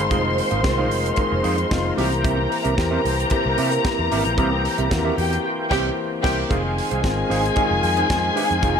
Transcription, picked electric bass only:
0.00 0.11 G1 medium
0.11 0.40 F1 medium
0.52 0.64 G#1 medium
0.64 0.92 C2 medium
0.92 1.10 F1 medium
1.32 1.41 F1 medium
1.44 1.63 F2 medium
1.71 1.90 F1 medium
1.98 2.46 C2 medium
2.66 2.74 C2 medium
2.78 2.97 E2 medium
3.05 3.24 C2 medium
3.46 3.54 C2 medium
3.58 3.77 C3 medium
3.99 4.08 E2 medium
4.12 4.21 G#1 medium
4.26 4.38 A#1 medium
4.38 4.66 C2 medium
4.79 4.87 C2 medium
4.91 5.10 D#2 medium
5.18 5.37 E2 medium
5.71 5.89 C2 medium
6.24 6.42 C2 loud
6.51 6.79 F1 loud
6.92 7.00 C2 medium
7.04 7.23 G#1 medium
7.30 7.49 G#1 medium
7.71 7.80 F1 medium
7.84 8.02 F2 loud
8.10 8.29 F2 medium
8.51 8.60 F2 medium
8.63 8.80 F1 loud

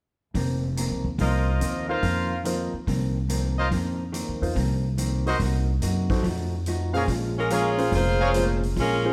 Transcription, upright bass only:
0.35 0.87 F1 medium
0.91 1.03 C2 soft
1.04 1.18 D#2 medium
1.18 1.58 C2 medium
1.61 2.00 D#2 medium
2.02 2.69 F2 medium
2.73 muted upright bass stroke soft
2.87 3.68 C2 medium
3.71 4.24 F2 medium
4.28 4.41 D#2 soft
4.41 4.55 E2 medium
4.56 5.36 C2 medium
5.39 5.79 C2 medium
5.81 6.21 F#2 medium
6.23 7.04 F2 medium
7.07 7.88 A#1 medium
7.92 8.73 F1 medium
8.76 9.13 A#1 medium

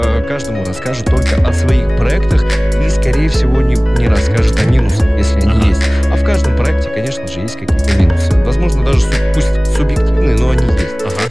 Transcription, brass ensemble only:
0.00 1.65 C#3 medium
0.00 1.65 C#4 medium
0.00 1.65 E4 medium
1.69 3.32 G#3 medium
1.69 3.32 F#4 medium
1.69 3.32 B4 medium
3.34 4.98 A3 medium
3.34 8.27 C#4 medium
3.34 8.27 E4 medium
5.00 8.27 C#3 medium
8.31 9.95 G#3 medium
8.31 9.95 D#4 medium
8.31 9.95 F#4 medium
8.31 9.95 B4 medium
9.96 11.28 A3 medium
9.96 11.28 C#4 medium
9.96 11.28 E4 medium

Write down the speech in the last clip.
э, каждому расскажет только о своих проектах и, скорее всего, не, не расскажет о минусах, если они Ага. есть. А в каждом проекте, конечно же, есть какие-то минусы. Возможно, даже су- пусть субъективные, но они есть. Ага.